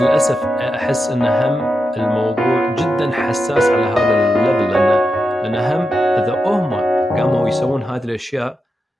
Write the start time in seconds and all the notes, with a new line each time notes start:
0.00 B3 C#4 D#4 C#5
0.42 B3 C#4 D#4
0.81 B3 C#4 D#4
1.21 B3 C#4 D#4
1.60 B3 C#4 D#4
1.99 B3 C#4 D#4
2.37 B3 C#4 F4
2.77 B3 C#4 F4
3.17 B3 C#4 F4
3.56 B3 C#4 F4 B4
3.96 B3 C#4 F4 D#5
4.35 B3 C#4 F4
4.74 C#4 D#4 F#4 C#5
5.13 C#4 D#4 F#4
5.52 C#4 D#4 F#4
5.91 C#4 D#4 F#4
6.31 C#4 D#4 F#4
6.71 C#4 D#4 F#4
7.10 D#3 F#3 C#4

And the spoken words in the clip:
للأسف أحس إن هم الموضوع جدا حساس على هذا ال level لأن لأن هم إذا هم قاموا يسوون هذه الأشياء